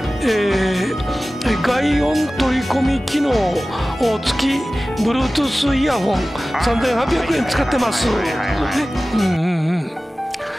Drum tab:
HH |-x-x-x-x|-x-x-x-x|-x-x-x-x|-x-x-x-x|
SD |--o---o-|--o---o-|--o---o-|--o---o-|
BD |o-o-o-o-|o-o-o-o-|o-o-o-o-|o-o-o-o-|

HH |-x-x-x-x|
SD |--o---o-|
BD |o-o-o-o-|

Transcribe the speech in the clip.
えー、外音取り込み機能を付き Bluetooth イヤホン3800円使ってます。ね。うんうん